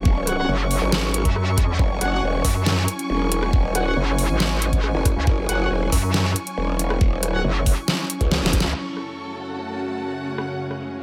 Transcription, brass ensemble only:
0.27 0.37 F#4 medium
0.27 0.37 C#5 medium
0.27 0.37 F#5 medium
0.38 0.49 F#4 medium
0.38 0.49 C#5 medium
0.38 0.49 F#5 loud
2.01 2.10 F#4 medium
2.01 2.10 C#5 medium
2.01 2.10 F#5 loud
2.12 2.23 F#4 loud
2.12 2.23 C#5 medium
2.12 2.23 F#5 loud
3.75 3.84 F#4 medium
3.75 3.84 C#5 medium
3.75 3.84 F#5 medium
3.86 3.97 F#4 medium
3.86 3.97 C#5 medium
3.86 3.97 F#5 loud
5.49 5.58 F#4 medium
5.49 5.58 C#5 medium
5.49 5.58 F#5 loud
5.60 5.70 F#4 medium
5.60 5.70 C#5 medium
5.60 5.70 F#5 loud
7.34 7.44 F#4 medium
7.34 7.44 C#5 medium
7.34 7.44 F#5 loud

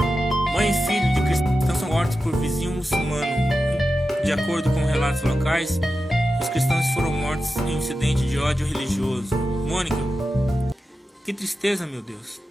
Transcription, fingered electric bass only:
0.00 0.49 G1 loud
0.57 0.82 G1 loud
1.03 1.14 C2 medium
1.16 1.41 D2 loud
1.45 1.70 C2 loud
1.91 2.26 A1 medium
2.33 2.82 G1 loud
2.91 3.16 G1 medium
3.37 3.72 C2 medium
3.79 4.03 F1 medium
4.24 4.59 G2 medium
4.65 5.15 C2 loud
5.24 5.49 C2 medium
5.70 6.05 F2 medium
6.11 6.36 A#1 medium
6.57 6.92 C3 medium
6.98 7.48 G1 loud
7.57 7.82 G1 medium
8.02 8.38 C2 medium
8.43 8.68 F1 medium
8.89 9.25 G2 medium
9.32 9.81 G1 loud
9.89 10.14 G1 medium
10.34 10.70 C2 medium

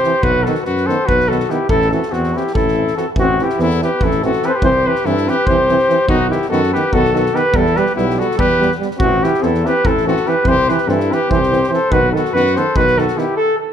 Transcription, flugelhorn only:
0.00 0.24 C5 loud
0.23 0.45 B4 loud
0.43 0.62 A4 medium
0.63 0.88 B4 medium
0.86 1.09 C5 loud
1.07 1.30 B4 loud
1.28 1.51 A4 medium
1.49 1.69 G4 medium
1.69 1.90 A4 loud
1.91 2.13 A4 medium
2.12 2.39 F#4 medium
2.37 2.54 G4 medium
2.54 2.93 A4 loud
2.98 3.06 A4 medium
3.19 3.44 F#4 loud
3.43 3.63 G4 medium
3.61 3.82 A4 medium
3.83 4.06 B4 medium
4.05 4.24 A4 loud
4.25 4.47 A4 medium
4.45 4.50 B4 loud
4.45 4.56 C5 medium
4.54 4.66 B4 medium
4.64 4.88 C5 loud
4.87 5.07 B4 loud
5.06 5.29 A4 medium
5.28 5.48 B4 loud
5.46 6.08 C5 loud
6.09 6.30 F#4 loud
6.31 6.49 G4 medium
6.49 6.71 A4 loud
6.73 6.95 B4 loud
6.93 7.15 A4 loud
7.17 7.37 A4 loud
7.36 7.57 B4 loud
7.56 7.78 A4 loud
7.77 7.95 B4 loud
7.96 8.21 G4 medium
8.20 8.39 A4 loud
8.40 8.72 B4 loud
8.99 9.25 F#4 loud
9.23 9.44 G4 loud
9.43 9.67 A4 medium
9.66 9.88 B4 loud
9.86 10.07 A4 loud
10.07 10.29 A4 medium
10.27 10.49 B4 loud
10.48 10.71 C5 loud
10.69 10.89 B4 loud
10.88 11.13 A4 medium
11.11 11.32 B4 medium
11.30 11.68 C5 loud
11.69 11.93 C5 loud
11.91 12.12 B4 loud
12.12 12.32 A4 medium
12.33 12.57 B4 loud
12.55 12.78 C5 loud
12.76 13.00 B4 loud
12.98 13.19 A4 loud
13.17 13.36 G4 medium
13.36 13.57 A4 loud
13.58 13.73 A4 medium

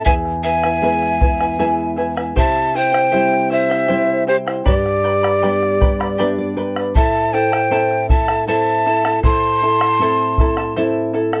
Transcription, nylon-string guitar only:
0.06 2.32 E2 medium
0.82 1.56 G#3 medium
0.82 1.57 B3 soft
0.82 1.57 E4 medium
1.59 2.33 G#3 soft
1.59 2.34 B3 soft
1.59 2.34 E4 medium
2.36 4.61 C3 medium
3.13 3.87 G3 soft
3.13 3.87 C4 soft
3.13 3.87 E4 medium
3.89 4.63 G3 medium
3.89 4.63 C4 soft
3.89 4.64 E4 medium
4.67 6.92 G2 medium
5.43 6.17 G3 soft
5.43 6.17 B3 soft
5.43 6.17 D4 medium
6.19 6.93 G3 medium
6.19 6.93 B3 soft
6.19 6.94 D4 medium
6.19 6.37 E5 medium
6.38 6.56 D5 medium
6.57 6.92 B4 medium
6.96 9.21 A2 medium
7.70 8.45 A3 medium
7.70 8.45 C4 soft
7.70 8.45 E4 medium
8.47 9.22 A3 soft
8.47 9.22 C4 soft
8.47 9.22 E4 medium
9.24 11.40 A2 medium
9.99 10.74 A3 soft
9.99 10.74 C4 soft
9.99 10.74 E4 medium
10.77 11.40 A3 medium
10.77 11.40 C4 soft
10.77 11.40 E4 medium

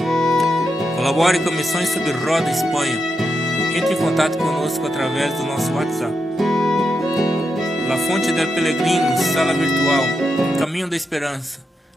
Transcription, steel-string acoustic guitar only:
0.00 0.39 B2 medium
0.00 0.38 E3 medium
0.00 0.38 A3 medium
0.00 0.40 E4 medium
0.00 0.40 F#4 medium
0.39 0.61 E3 soft
0.39 0.62 A3 soft
0.39 0.60 E4 medium
0.39 0.59 F#4 medium
0.60 0.78 A3 soft
0.60 0.79 E4 soft
0.60 0.79 F#4 soft
0.78 1.19 B2 medium
0.78 1.17 E3 medium
0.78 1.18 A3 medium
0.78 1.19 E4 medium
0.78 1.19 F#4 medium
1.19 1.41 E3 soft
1.19 1.41 A3 medium
1.19 1.41 E4 medium
1.19 1.39 F#4 medium
1.40 1.82 A3 soft
1.40 1.81 E4 soft
1.40 1.80 F#4 soft
1.81 1.98 A3 soft
1.81 1.99 E4 soft
1.81 1.99 F#4 soft
1.98 2.21 E3 medium
1.98 2.21 A3 medium
1.98 2.21 E4 medium
1.98 2.20 F#4 medium
2.21 2.38 A3 soft
2.21 2.38 E4 soft
2.21 2.39 F#4 soft
2.38 2.61 B2 medium
2.38 2.61 E3 medium
2.38 2.61 A3 medium
2.38 2.61 E4 medium
2.38 2.61 F#4 medium
2.62 3.18 A3 soft
2.62 3.18 E4 soft
2.62 3.19 F#4 soft
3.18 3.59 B2 medium
3.18 3.57 E3 medium
3.18 3.57 A3 medium
3.18 3.58 E4 medium
3.18 3.59 F#4 medium
3.58 3.80 E3 soft
3.58 3.81 A3 medium
3.58 3.80 E4 medium
3.58 3.79 F#4 medium
3.80 3.99 A3 soft
3.80 3.99 E4 soft
3.80 3.98 F#4 soft
3.99 4.21 B2 medium
3.99 4.21 E3 medium
3.99 4.21 A3 medium
3.99 4.21 E4 medium
3.99 4.20 F#4 medium
4.21 4.38 A3 soft
4.21 4.39 E4 soft
4.21 4.39 F#4 soft
4.39 4.61 E3 soft
4.39 4.61 A3 medium
4.39 4.61 E4 medium
4.39 4.59 F#4 medium
4.60 5.02 A3 soft
4.60 5.01 E4 soft
4.60 4.99 F#4 soft
5.00 5.17 A3 soft
5.00 5.18 E4 soft
5.00 5.19 F#4 medium
5.18 5.40 E3 soft
5.18 5.40 A3 medium
5.18 5.39 E4 medium
5.18 5.38 F#4 medium
5.39 5.56 A3 soft
5.39 5.56 E4 soft
5.39 5.57 F#4 soft
5.56 5.79 B2 medium
5.56 5.80 E3 medium
5.56 5.80 A3 medium
5.56 5.79 E4 medium
5.56 5.78 F#4 medium
5.79 6.38 A3 soft
5.79 6.38 E4 soft
5.79 6.38 F#4 medium
6.38 6.78 E3 medium
6.38 6.77 G#3 medium
6.38 6.78 B3 medium
6.38 6.78 E4 medium
6.38 6.78 F#4 medium
6.78 7.00 G#3 soft
6.78 7.00 B3 medium
6.78 6.99 E4 medium
6.78 6.98 F#4 medium
6.99 7.16 B3 soft
6.99 7.16 E4 soft
6.99 7.16 F#4 soft
7.16 7.39 E3 medium
7.16 7.39 G#3 medium
7.16 7.39 B3 medium
7.16 7.39 E4 medium
7.16 7.38 F#4 medium
7.39 7.55 B3 soft
7.39 7.56 E4 soft
7.39 7.57 F#4 soft
7.56 7.79 G#3 medium
7.56 7.79 B3 medium
7.56 7.79 E4 medium
7.56 7.77 F#4 medium
7.78 8.20 B3 soft
7.78 8.20 E4 soft
7.78 8.18 F#4 soft
8.20 8.37 B3 soft
8.20 8.37 E4 soft
8.20 8.38 F#4 soft
8.36 8.59 G#3 medium
8.36 8.60 B3 medium
8.36 8.59 E4 medium
8.36 8.57 F#4 medium
8.58 8.78 B3 soft
8.58 8.78 E4 soft
8.58 8.77 F#4 soft
8.78 9.00 E3 medium
8.78 9.00 G#3 medium
8.78 9.00 B3 medium
8.78 8.99 E4 medium
8.78 8.98 F#4 medium
8.99 9.18 B3 soft
8.99 9.18 E4 soft
8.99 9.17 F#4 soft
9.16 9.97 F#2 medium
9.16 9.97 C#3 medium
9.16 9.96 E3 medium
9.16 9.96 A3 medium
9.16 9.96 C#4 medium
9.16 9.98 F#4 medium
9.96 10.19 E3 medium
9.96 10.19 A3 soft
9.96 10.19 C#4 medium
9.96 10.17 F#4 medium
10.19 10.36 E3 soft
10.19 10.36 A3 soft
10.19 10.37 C#4 soft
10.19 10.37 F#4 soft
10.36 10.59 F#2 medium
10.36 10.59 C#3 medium
10.36 10.59 E3 medium
10.36 10.59 A3 medium
10.36 10.58 C#4 medium
10.36 10.57 F#4 medium
10.59 10.64 A3 soft
10.59 10.64 C#4 soft
10.59 10.64 F#4 soft

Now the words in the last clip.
Colabore com missões sobre Roda Espanha. Entre em contato conosco através do nosso WhatsApp. La Fonte del Pelegrino, Sala Virtual, Caminho da Esperança